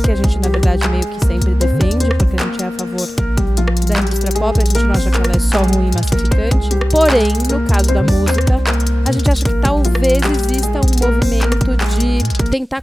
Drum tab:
HH |x-----------x-----------x-----------x-----------x-----------x-----------x-----------x-----------|x-----------x-----x-----x-----------x-----------x-----------x-----------x-----------o-----------|x-----------x-----------x-----------x--x--x--x--x--x--x--x--x--x--x--x--x-----------x--x--x--x--|x-----------o-----------x-----x-----x-----------x--x--x--x--x-----------x--x--x--x--x---x---x---|
CP |------------------------------------------------x-----------------------------------------------|------------------------------------------------x-----------------------------------------------|------------------------------------------------x-----------------------------------------------|------------------------x-----------------------x-----------------------------------------------|
SD |------------------------------r-----------------------------------------------------------------|------------------------------r-----------------------------------------------------------------|------------------------------r-----------------------------------------------------------------|------------------------------r-----------------------------------------------------------------|
BD |o-----------o-----------------------o-----------------------------------o-----------------------|------------o-----------------------o-----------------------------------------------------------|o-----------o-----------------------------------------------------------------------------------|------------o-----------------------o-----------------------------------------------o-----------|

HH |x-----------x-----------x-----------x--x--x--x--x--x--x--x--x--x--x--x--x-----------x--x--x--x--|x-----------o-----------x---x---x---x-----------x---x---x---x-----------x---x---x---x--x--x--x--|x-----------x-----------x-----------x--x--x--x--x--x--x--x--x--x--x--x--x-----------x--x--x--x--|x-----------o-----------x-----x-----x-----------x--x--x--x--x-----------x--x--x--x--x---x-------|
CP |------------------------------------------------x-----------------------------------------------|------------------------x-----------------------x-----------------------------------------------|------------------------------------------------x-----------------------------------------------|------------------------x-----------------------x-----------------------------------------------|
SD |------------------------------r-----------------------------------------------------------------|------------------------------r-----------------------------------------------------------------|------------------------------r-----------------------------------------------------------------|------------------------------r-----------------------------------------------------------------|
BD |o-----------o-----------------------------------------------------------------------------------|------------o-----------------------o-----------------------------------------------o-----------|o-----------o-----------------------------------------------------------------------------------|------------o-----------------------o-----------------------------------------------o-----------|